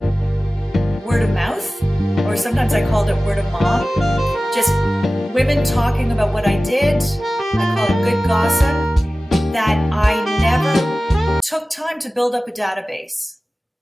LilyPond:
<<
  \new Staff \with { instrumentName = "Harmonica" } { \time 4/4 \key g \minor \tempo 4 = 84 r1 | r4 f''16 c''16 f''16 c''16 bes'4 r4 | r2 bes'16 g'16 f'16 g'16 bes'8 bes'8~ | bes'8 r4. bes'16 g'16 f'16 g'16 bes'8 bes'8 | }
  \new Staff \with { instrumentName = "String section" } { \time 4/4 \key g \minor <f' g' bes'>1~ | <f' g' bes'>1~ | <f' g' bes'>1 | <bes ees' g'>1 | }
  \new Staff \with { instrumentName = "Clean electric guitar" } { \time 4/4 \key g \minor r4 <g, f bes d'>16 r16 <g, f bes d'>16 r4 r16 <g, f bes d'>16 r8 <f bes d'>16 | r4 <g, f bes d'>16 r16 <g, f bes d'>16 r4 r16 <g, f bes d'>16 r8 <f bes d'>16 | r4 <g, f bes d'>16 r16 <g, f bes d'>16 r4 r16 <g, f bes d'>16 r8 <f bes d'>16 | <ees bes des' g'>16 r8. <ees bes des' g'>16 r16 <ees bes des' g'>16 r4 r16 <ees bes des' g'>16 r8 <bes des' g'>16 | }
  \new Staff \with { instrumentName = "Fingered electric bass" } { \clef bass \time 4/4 \key g \minor g,,4 g,,16 r16 g,,8 r8 g,,16 g,8 r16 g,,8 | g,,4 g,,16 r16 g,,8 r8 g,,16 g,8 r16 g,,8 | g,,4 g,,16 r16 g,,8 r8 a,8 g,8 f,8 | ees,4 ees,16 r16 ees,8 r8 ees,16 ees8 r16 ees,8 | }
  \new DrumStaff \with { instrumentName = "Drums" } \drummode { \time 4/4 r4 r4 r4 r4 | r4 r4 r4 r4 | r4 r4 r4 r4 | <hh bd>8 <hh bd>8 <hh sn tamb>8 hh8 <hh bd>8 hh8 <hh sn tamb>8 <hh bd>8 | }
>>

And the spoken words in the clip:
word of mouth, or sometimes I called it word of mom, just women talking about what I did. I call it good gossip that I never took time to build up a database.